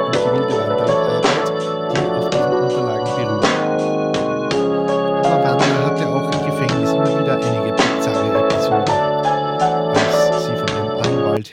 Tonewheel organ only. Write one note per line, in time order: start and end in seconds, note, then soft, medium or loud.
0.00 2.28 F#3 medium
0.00 2.28 A3 medium
0.00 0.11 C#4 soft
0.00 2.28 A4 soft
0.13 2.30 D4 soft
2.31 3.40 F#3 medium
2.31 3.40 B3 soft
2.31 3.40 D4 medium
2.31 4.49 F#4 medium
3.42 4.50 D#3 medium
3.42 6.66 G#3 soft
3.42 4.50 C4 soft
4.50 5.59 F3 medium
4.50 8.82 C#4 soft
4.50 5.59 G#4 medium
5.60 6.68 D3 medium
5.60 6.68 F#4 medium
6.70 8.85 E3 medium
6.70 11.01 A3 soft
6.70 11.01 A4 medium
8.87 11.02 F#3 medium
8.87 11.02 D4 medium
11.03 11.37 F3 medium
11.03 11.37 G#3 medium
11.03 11.37 C#4 medium
11.03 11.37 G#4 medium